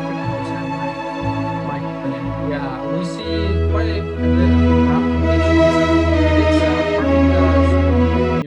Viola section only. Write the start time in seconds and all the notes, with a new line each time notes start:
Already playing: E3 C#4
0.72 E3 C#4
1.75 E3 C#4
2.72 E3 C#4
3.22 E4 B4
3.44 G#4 E5
3.68 E4 B4
3.93 G#4 E5
4.17 E4 B4
4.43 G#4 E5
4.69 E4 B4
4.95 G#4 E5
5.21 E4 B4
5.45 G#4 E5
5.69 E4 B4
5.92 G#4 E5
6.13 E4 B4
6.37 G#4 E5
6.57 E4 B4
6.80 G#4 E5
7.02 E4 C#5
7.27 F#4 E5
7.47 E4 C#5
7.69 F#4 E5
7.91 E4 C#5
8.14 F#4 E5
8.36 E4 C#5